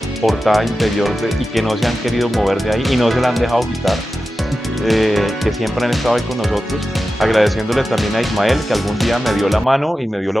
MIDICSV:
0, 0, Header, 1, 5, 480
1, 0, Start_track
1, 0, Key_signature, 3, "minor"
1, 0, Tempo, 512821
1, 269, Time_signature, 4, 2, 24, 8
1, 9023, End_track
2, 0, Start_track
2, 0, Title_t, "Electric grand piano"
2, 0, Program_c, 0, 2
2, 268, Note_on_c, 0, 50, 76
2, 268, Note_on_c, 0, 64, 65
2, 268, Note_on_c, 0, 66, 68
2, 268, Note_on_c, 0, 69, 66
2, 268, Note_on_c, 0, 74, 79
2, 959, Note_off_c, 0, 64, 0
2, 959, Note_off_c, 0, 66, 0
2, 959, Note_off_c, 0, 74, 0
2, 960, Note_off_c, 0, 50, 0
2, 960, Note_off_c, 0, 69, 0
2, 988, Note_on_c, 0, 50, 97
2, 988, Note_on_c, 0, 64, 88
2, 988, Note_on_c, 0, 66, 93
2, 988, Note_on_c, 0, 69, 92
2, 988, Note_on_c, 0, 74, 105
2, 1259, Note_off_c, 0, 50, 0
2, 1259, Note_off_c, 0, 64, 0
2, 1259, Note_off_c, 0, 66, 0
2, 1259, Note_off_c, 0, 69, 0
2, 1259, Note_off_c, 0, 74, 0
2, 2187, Note_on_c, 0, 52, 74
2, 2187, Note_on_c, 0, 64, 70
2, 2187, Note_on_c, 0, 68, 66
2, 2188, Note_on_c, 0, 71, 67
2, 2188, Note_on_c, 0, 76, 82
2, 2879, Note_off_c, 0, 52, 0
2, 2879, Note_off_c, 0, 64, 0
2, 2879, Note_off_c, 0, 68, 0
2, 2879, Note_off_c, 0, 76, 0
2, 2880, Note_off_c, 0, 71, 0
2, 2908, Note_on_c, 0, 52, 96
2, 2908, Note_on_c, 0, 64, 89
2, 2908, Note_on_c, 0, 68, 90
2, 2908, Note_on_c, 0, 76, 105
2, 2909, Note_on_c, 0, 71, 91
2, 3179, Note_off_c, 0, 52, 0
2, 3179, Note_off_c, 0, 64, 0
2, 3179, Note_off_c, 0, 68, 0
2, 3179, Note_off_c, 0, 71, 0
2, 3179, Note_off_c, 0, 76, 0
2, 4108, Note_on_c, 0, 50, 76
2, 4108, Note_on_c, 0, 62, 72
2, 4108, Note_on_c, 0, 66, 68
2, 4108, Note_on_c, 0, 71, 68
2, 4108, Note_on_c, 0, 73, 83
2, 4799, Note_off_c, 0, 62, 0
2, 4799, Note_off_c, 0, 66, 0
2, 4800, Note_off_c, 0, 50, 0
2, 4800, Note_off_c, 0, 71, 0
2, 4800, Note_off_c, 0, 73, 0
2, 4828, Note_on_c, 0, 71, 89
2, 4829, Note_on_c, 0, 50, 101
2, 4829, Note_on_c, 0, 62, 90
2, 4829, Note_on_c, 0, 66, 87
2, 4829, Note_on_c, 0, 73, 109
2, 5099, Note_off_c, 0, 50, 0
2, 5099, Note_off_c, 0, 62, 0
2, 5099, Note_off_c, 0, 66, 0
2, 5099, Note_off_c, 0, 71, 0
2, 5099, Note_off_c, 0, 73, 0
2, 6028, Note_on_c, 0, 54, 79
2, 6028, Note_on_c, 0, 68, 66
2, 6028, Note_on_c, 0, 69, 68
2, 6028, Note_on_c, 0, 73, 85
2, 6029, Note_on_c, 0, 66, 71
2, 6720, Note_off_c, 0, 54, 0
2, 6720, Note_off_c, 0, 66, 0
2, 6720, Note_off_c, 0, 68, 0
2, 6720, Note_off_c, 0, 69, 0
2, 6720, Note_off_c, 0, 73, 0
2, 6748, Note_on_c, 0, 54, 99
2, 6748, Note_on_c, 0, 66, 89
2, 6748, Note_on_c, 0, 68, 91
2, 6748, Note_on_c, 0, 69, 94
2, 6748, Note_on_c, 0, 73, 106
2, 7019, Note_off_c, 0, 54, 0
2, 7019, Note_off_c, 0, 66, 0
2, 7019, Note_off_c, 0, 68, 0
2, 7019, Note_off_c, 0, 69, 0
2, 7019, Note_off_c, 0, 73, 0
2, 7228, Note_on_c, 0, 66, 81
2, 7228, Note_on_c, 0, 68, 78
2, 7228, Note_on_c, 0, 73, 100
2, 7229, Note_on_c, 0, 54, 89
2, 7229, Note_on_c, 0, 69, 76
2, 7920, Note_off_c, 0, 54, 0
2, 7920, Note_off_c, 0, 66, 0
2, 7920, Note_off_c, 0, 68, 0
2, 7920, Note_off_c, 0, 69, 0
2, 7920, Note_off_c, 0, 73, 0
2, 7948, Note_on_c, 0, 57, 77
2, 7948, Note_on_c, 0, 61, 71
2, 7948, Note_on_c, 0, 66, 72
2, 7948, Note_on_c, 0, 69, 85
2, 8639, Note_off_c, 0, 69, 0
2, 8640, Note_off_c, 0, 57, 0
2, 8640, Note_off_c, 0, 61, 0
2, 8640, Note_off_c, 0, 66, 0
2, 8668, Note_on_c, 0, 57, 97
2, 8668, Note_on_c, 0, 61, 89
2, 8668, Note_on_c, 0, 66, 90
2, 8668, Note_on_c, 0, 69, 107
2, 8939, Note_off_c, 0, 57, 0
2, 8939, Note_off_c, 0, 61, 0
2, 8939, Note_off_c, 0, 66, 0
2, 8939, Note_off_c, 0, 69, 0
2, 9023, End_track
3, 0, Start_track
3, 0, Title_t, "String machine"
3, 0, Program_c, 1, 50
3, 0, Note_on_c, 1, 57, 81
3, 0, Note_on_c, 1, 61, 72
3, 0, Note_on_c, 1, 66, 72
3, 0, Note_on_c, 1, 73, 88
3, 0, Note_on_c, 1, 80, 75
3, 232, Note_off_c, 1, 73, 0
3, 249, Note_off_c, 1, 80, 0
3, 250, Note_off_c, 1, 61, 0
3, 268, Note_on_c, 1, 62, 75
3, 268, Note_on_c, 1, 74, 94
3, 269, Note_on_c, 1, 64, 77
3, 2151, Note_off_c, 1, 57, 0
3, 2151, Note_off_c, 1, 66, 0
3, 2169, Note_off_c, 1, 62, 0
3, 2169, Note_off_c, 1, 74, 0
3, 2189, Note_on_c, 1, 59, 81
3, 2190, Note_on_c, 1, 68, 93
3, 4071, Note_off_c, 1, 64, 0
3, 4090, Note_off_c, 1, 68, 0
3, 4107, Note_on_c, 1, 66, 74
3, 4108, Note_on_c, 1, 62, 71
3, 4108, Note_on_c, 1, 73, 92
3, 5991, Note_off_c, 1, 59, 0
3, 6009, Note_off_c, 1, 62, 0
3, 6026, Note_on_c, 1, 80, 76
3, 6027, Note_on_c, 1, 57, 80
3, 7910, Note_off_c, 1, 66, 0
3, 7911, Note_off_c, 1, 73, 0
3, 7928, Note_off_c, 1, 80, 0
3, 7929, Note_off_c, 1, 57, 0
3, 7948, Note_on_c, 1, 66, 75
3, 7950, Note_on_c, 1, 61, 79
3, 7950, Note_on_c, 1, 69, 93
3, 9023, Note_off_c, 1, 61, 0
3, 9023, Note_off_c, 1, 66, 0
3, 9023, Note_off_c, 1, 69, 0
3, 9023, End_track
4, 0, Start_track
4, 0, Title_t, "Fingered electric bass"
4, 0, Program_c, 2, 33
4, 28, Note_on_c, 2, 30, 92
4, 119, Note_off_c, 2, 30, 0
4, 269, Note_on_c, 2, 38, 101
4, 359, Note_off_c, 2, 38, 0
4, 509, Note_on_c, 2, 33, 104
4, 689, Note_off_c, 2, 33, 0
4, 749, Note_on_c, 2, 38, 91
4, 839, Note_off_c, 2, 38, 0
4, 988, Note_on_c, 2, 33, 83
4, 1079, Note_off_c, 2, 33, 0
4, 1229, Note_on_c, 2, 38, 88
4, 1319, Note_off_c, 2, 38, 0
4, 1467, Note_on_c, 2, 33, 106
4, 1558, Note_off_c, 2, 33, 0
4, 1709, Note_on_c, 2, 38, 80
4, 1799, Note_off_c, 2, 38, 0
4, 1949, Note_on_c, 2, 33, 86
4, 2039, Note_off_c, 2, 33, 0
4, 2189, Note_on_c, 2, 40, 102
4, 2279, Note_off_c, 2, 40, 0
4, 2429, Note_on_c, 2, 28, 104
4, 2609, Note_off_c, 2, 28, 0
4, 2669, Note_on_c, 2, 40, 92
4, 2759, Note_off_c, 2, 40, 0
4, 2910, Note_on_c, 2, 28, 77
4, 3000, Note_off_c, 2, 28, 0
4, 3149, Note_on_c, 2, 40, 110
4, 3239, Note_off_c, 2, 40, 0
4, 3388, Note_on_c, 2, 28, 99
4, 3569, Note_off_c, 2, 28, 0
4, 3629, Note_on_c, 2, 40, 90
4, 3719, Note_off_c, 2, 40, 0
4, 3870, Note_on_c, 2, 28, 97
4, 3960, Note_off_c, 2, 28, 0
4, 4108, Note_on_c, 2, 38, 99
4, 4199, Note_off_c, 2, 38, 0
4, 4350, Note_on_c, 2, 33, 99
4, 4530, Note_off_c, 2, 33, 0
4, 4588, Note_on_c, 2, 38, 91
4, 4679, Note_off_c, 2, 38, 0
4, 4829, Note_on_c, 2, 33, 83
4, 4919, Note_off_c, 2, 33, 0
4, 5068, Note_on_c, 2, 38, 91
4, 5159, Note_off_c, 2, 38, 0
4, 5309, Note_on_c, 2, 33, 100
4, 5399, Note_off_c, 2, 33, 0
4, 5549, Note_on_c, 2, 38, 78
4, 5639, Note_off_c, 2, 38, 0
4, 5788, Note_on_c, 2, 33, 82
4, 5879, Note_off_c, 2, 33, 0
4, 6028, Note_on_c, 2, 42, 99
4, 6119, Note_off_c, 2, 42, 0
4, 6269, Note_on_c, 2, 30, 97
4, 6450, Note_off_c, 2, 30, 0
4, 6508, Note_on_c, 2, 42, 93
4, 6599, Note_off_c, 2, 42, 0
4, 6749, Note_on_c, 2, 30, 80
4, 6839, Note_off_c, 2, 30, 0
4, 6988, Note_on_c, 2, 42, 110
4, 7079, Note_off_c, 2, 42, 0
4, 7229, Note_on_c, 2, 30, 92
4, 7319, Note_off_c, 2, 30, 0
4, 7468, Note_on_c, 2, 42, 92
4, 7559, Note_off_c, 2, 42, 0
4, 7710, Note_on_c, 2, 30, 91
4, 7800, Note_off_c, 2, 30, 0
4, 7949, Note_on_c, 2, 42, 98
4, 8039, Note_off_c, 2, 42, 0
4, 8188, Note_on_c, 2, 30, 101
4, 8369, Note_off_c, 2, 30, 0
4, 8429, Note_on_c, 2, 42, 96
4, 8519, Note_off_c, 2, 42, 0
4, 8668, Note_on_c, 2, 30, 84
4, 8759, Note_off_c, 2, 30, 0
4, 8908, Note_on_c, 2, 42, 92
4, 8999, Note_off_c, 2, 42, 0
4, 9023, End_track
5, 0, Start_track
5, 0, Title_t, "Drums"
5, 29, Note_on_c, 9, 42, 65
5, 123, Note_off_c, 9, 42, 0
5, 149, Note_on_c, 9, 42, 39
5, 243, Note_off_c, 9, 42, 0
5, 269, Note_on_c, 9, 36, 111
5, 269, Note_on_c, 9, 42, 85
5, 362, Note_off_c, 9, 36, 0
5, 362, Note_off_c, 9, 42, 0
5, 389, Note_on_c, 9, 42, 37
5, 483, Note_off_c, 9, 42, 0
5, 509, Note_on_c, 9, 42, 59
5, 603, Note_off_c, 9, 42, 0
5, 629, Note_on_c, 9, 42, 37
5, 723, Note_off_c, 9, 42, 0
5, 749, Note_on_c, 9, 36, 116
5, 749, Note_on_c, 9, 38, 116
5, 749, Note_on_c, 9, 42, 84
5, 842, Note_off_c, 9, 36, 0
5, 842, Note_off_c, 9, 38, 0
5, 842, Note_off_c, 9, 42, 0
5, 868, Note_on_c, 9, 42, 36
5, 962, Note_off_c, 9, 42, 0
5, 989, Note_on_c, 9, 42, 35
5, 1082, Note_off_c, 9, 42, 0
5, 1109, Note_on_c, 9, 42, 38
5, 1202, Note_off_c, 9, 42, 0
5, 1228, Note_on_c, 9, 36, 120
5, 1229, Note_on_c, 9, 42, 89
5, 1322, Note_off_c, 9, 36, 0
5, 1322, Note_off_c, 9, 42, 0
5, 1349, Note_on_c, 9, 42, 37
5, 1443, Note_off_c, 9, 42, 0
5, 1469, Note_on_c, 9, 42, 64
5, 1562, Note_off_c, 9, 42, 0
5, 1589, Note_on_c, 9, 42, 38
5, 1683, Note_off_c, 9, 42, 0
5, 1708, Note_on_c, 9, 36, 117
5, 1709, Note_on_c, 9, 38, 118
5, 1709, Note_on_c, 9, 42, 87
5, 1802, Note_off_c, 9, 36, 0
5, 1803, Note_off_c, 9, 38, 0
5, 1803, Note_off_c, 9, 42, 0
5, 1828, Note_on_c, 9, 42, 37
5, 1922, Note_off_c, 9, 42, 0
5, 1948, Note_on_c, 9, 42, 61
5, 2042, Note_off_c, 9, 42, 0
5, 2068, Note_on_c, 9, 42, 38
5, 2162, Note_off_c, 9, 42, 0
5, 2188, Note_on_c, 9, 36, 111
5, 2188, Note_on_c, 9, 42, 86
5, 2281, Note_off_c, 9, 42, 0
5, 2282, Note_off_c, 9, 36, 0
5, 2309, Note_on_c, 9, 42, 38
5, 2402, Note_off_c, 9, 42, 0
5, 2429, Note_on_c, 9, 42, 61
5, 2523, Note_off_c, 9, 42, 0
5, 2548, Note_on_c, 9, 42, 38
5, 2642, Note_off_c, 9, 42, 0
5, 2668, Note_on_c, 9, 38, 113
5, 2668, Note_on_c, 9, 42, 85
5, 2669, Note_on_c, 9, 36, 113
5, 2762, Note_off_c, 9, 36, 0
5, 2762, Note_off_c, 9, 38, 0
5, 2762, Note_off_c, 9, 42, 0
5, 2789, Note_on_c, 9, 42, 37
5, 2882, Note_off_c, 9, 42, 0
5, 2909, Note_on_c, 9, 42, 34
5, 3002, Note_off_c, 9, 42, 0
5, 3029, Note_on_c, 9, 42, 37
5, 3122, Note_off_c, 9, 42, 0
5, 3148, Note_on_c, 9, 42, 92
5, 3149, Note_on_c, 9, 36, 111
5, 3242, Note_off_c, 9, 36, 0
5, 3242, Note_off_c, 9, 42, 0
5, 3268, Note_on_c, 9, 42, 37
5, 3362, Note_off_c, 9, 42, 0
5, 3388, Note_on_c, 9, 42, 64
5, 3481, Note_off_c, 9, 42, 0
5, 3509, Note_on_c, 9, 42, 37
5, 3602, Note_off_c, 9, 42, 0
5, 3628, Note_on_c, 9, 38, 112
5, 3628, Note_on_c, 9, 42, 86
5, 3629, Note_on_c, 9, 36, 108
5, 3722, Note_off_c, 9, 36, 0
5, 3722, Note_off_c, 9, 38, 0
5, 3722, Note_off_c, 9, 42, 0
5, 3748, Note_on_c, 9, 42, 39
5, 3841, Note_off_c, 9, 42, 0
5, 3868, Note_on_c, 9, 42, 62
5, 3962, Note_off_c, 9, 42, 0
5, 3988, Note_on_c, 9, 42, 38
5, 4082, Note_off_c, 9, 42, 0
5, 4108, Note_on_c, 9, 36, 110
5, 4108, Note_on_c, 9, 42, 90
5, 4202, Note_off_c, 9, 36, 0
5, 4202, Note_off_c, 9, 42, 0
5, 4229, Note_on_c, 9, 42, 38
5, 4322, Note_off_c, 9, 42, 0
5, 4348, Note_on_c, 9, 42, 62
5, 4442, Note_off_c, 9, 42, 0
5, 4469, Note_on_c, 9, 42, 38
5, 4563, Note_off_c, 9, 42, 0
5, 4588, Note_on_c, 9, 36, 112
5, 4588, Note_on_c, 9, 38, 110
5, 4588, Note_on_c, 9, 42, 84
5, 4682, Note_off_c, 9, 36, 0
5, 4682, Note_off_c, 9, 38, 0
5, 4682, Note_off_c, 9, 42, 0
5, 4708, Note_on_c, 9, 42, 38
5, 4802, Note_off_c, 9, 42, 0
5, 4829, Note_on_c, 9, 42, 36
5, 4923, Note_off_c, 9, 42, 0
5, 4948, Note_on_c, 9, 42, 39
5, 5042, Note_off_c, 9, 42, 0
5, 5068, Note_on_c, 9, 36, 110
5, 5068, Note_on_c, 9, 42, 92
5, 5162, Note_off_c, 9, 36, 0
5, 5162, Note_off_c, 9, 42, 0
5, 5188, Note_on_c, 9, 42, 37
5, 5282, Note_off_c, 9, 42, 0
5, 5308, Note_on_c, 9, 42, 67
5, 5402, Note_off_c, 9, 42, 0
5, 5428, Note_on_c, 9, 42, 39
5, 5522, Note_off_c, 9, 42, 0
5, 5548, Note_on_c, 9, 36, 107
5, 5548, Note_on_c, 9, 38, 112
5, 5548, Note_on_c, 9, 42, 94
5, 5641, Note_off_c, 9, 38, 0
5, 5641, Note_off_c, 9, 42, 0
5, 5642, Note_off_c, 9, 36, 0
5, 5668, Note_on_c, 9, 42, 40
5, 5762, Note_off_c, 9, 42, 0
5, 5788, Note_on_c, 9, 42, 66
5, 5881, Note_off_c, 9, 42, 0
5, 5908, Note_on_c, 9, 42, 39
5, 6002, Note_off_c, 9, 42, 0
5, 6028, Note_on_c, 9, 36, 104
5, 6028, Note_on_c, 9, 42, 96
5, 6122, Note_off_c, 9, 36, 0
5, 6122, Note_off_c, 9, 42, 0
5, 6149, Note_on_c, 9, 42, 39
5, 6242, Note_off_c, 9, 42, 0
5, 6268, Note_on_c, 9, 42, 64
5, 6362, Note_off_c, 9, 42, 0
5, 6389, Note_on_c, 9, 42, 40
5, 6482, Note_off_c, 9, 42, 0
5, 6508, Note_on_c, 9, 36, 111
5, 6508, Note_on_c, 9, 38, 109
5, 6508, Note_on_c, 9, 42, 95
5, 6602, Note_off_c, 9, 36, 0
5, 6602, Note_off_c, 9, 38, 0
5, 6602, Note_off_c, 9, 42, 0
5, 6628, Note_on_c, 9, 36, 62
5, 6628, Note_on_c, 9, 42, 40
5, 6722, Note_off_c, 9, 36, 0
5, 6722, Note_off_c, 9, 42, 0
5, 6749, Note_on_c, 9, 42, 36
5, 6842, Note_off_c, 9, 42, 0
5, 6868, Note_on_c, 9, 42, 39
5, 6962, Note_off_c, 9, 42, 0
5, 6988, Note_on_c, 9, 36, 115
5, 6988, Note_on_c, 9, 42, 96
5, 7082, Note_off_c, 9, 36, 0
5, 7082, Note_off_c, 9, 42, 0
5, 7109, Note_on_c, 9, 42, 40
5, 7203, Note_off_c, 9, 42, 0
5, 7228, Note_on_c, 9, 42, 67
5, 7322, Note_off_c, 9, 42, 0
5, 7349, Note_on_c, 9, 42, 40
5, 7442, Note_off_c, 9, 42, 0
5, 7468, Note_on_c, 9, 38, 117
5, 7468, Note_on_c, 9, 42, 94
5, 7469, Note_on_c, 9, 36, 108
5, 7562, Note_off_c, 9, 36, 0
5, 7562, Note_off_c, 9, 38, 0
5, 7562, Note_off_c, 9, 42, 0
5, 7588, Note_on_c, 9, 42, 42
5, 7681, Note_off_c, 9, 42, 0
5, 7708, Note_on_c, 9, 38, 96
5, 7708, Note_on_c, 9, 42, 69
5, 7801, Note_off_c, 9, 38, 0
5, 7801, Note_off_c, 9, 42, 0
5, 7828, Note_on_c, 9, 42, 38
5, 7922, Note_off_c, 9, 42, 0
5, 7948, Note_on_c, 9, 42, 97
5, 7948, Note_on_c, 9, 49, 108
5, 7949, Note_on_c, 9, 36, 111
5, 8042, Note_off_c, 9, 36, 0
5, 8042, Note_off_c, 9, 42, 0
5, 8042, Note_off_c, 9, 49, 0
5, 8068, Note_on_c, 9, 42, 43
5, 8162, Note_off_c, 9, 42, 0
5, 8188, Note_on_c, 9, 46, 110
5, 8281, Note_off_c, 9, 46, 0
5, 8308, Note_on_c, 9, 42, 43
5, 8402, Note_off_c, 9, 42, 0
5, 8429, Note_on_c, 9, 36, 116
5, 8429, Note_on_c, 9, 38, 122
5, 8429, Note_on_c, 9, 42, 101
5, 8522, Note_off_c, 9, 38, 0
5, 8522, Note_off_c, 9, 42, 0
5, 8523, Note_off_c, 9, 36, 0
5, 8549, Note_on_c, 9, 42, 40
5, 8642, Note_off_c, 9, 42, 0
5, 8668, Note_on_c, 9, 46, 106
5, 8762, Note_off_c, 9, 46, 0
5, 8790, Note_on_c, 9, 42, 43
5, 8883, Note_off_c, 9, 42, 0
5, 8909, Note_on_c, 9, 36, 119
5, 8909, Note_on_c, 9, 42, 100
5, 9002, Note_off_c, 9, 36, 0
5, 9003, Note_off_c, 9, 42, 0
5, 9023, End_track
0, 0, End_of_file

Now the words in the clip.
portada interior de- y que no se han querido mover de ahí y no se la han dejado quitar, eh, que siempre han estado ahí con nosotros, agradeciéndole también a Ismael que algún día me dio la mano y me dio la